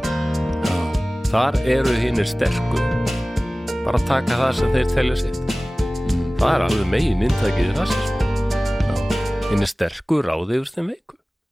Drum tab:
CC |----------------|----------------|----------------|x---------------|
SH |x-x-x-x-x-x-x-x-|x-x-x-x-x-x-x-x-|x-xxx-xxx-x-x-x-|-x-xxxxxxx-xxx-x|
SD |----o-------o---|----o-------o---|----o-------o---|----o-------o-o-|
BD |------o-o-o-----|o-----o---o-----|------o-o-o-----|o-o---o---o-----|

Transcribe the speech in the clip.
Já, þar eru hinnir sterku. Bara taka það sem þeir telja sitt. Mm, það er alveg megin inntækið í fasisma. Já, hinnir sterku ráði yfir þeim veiku.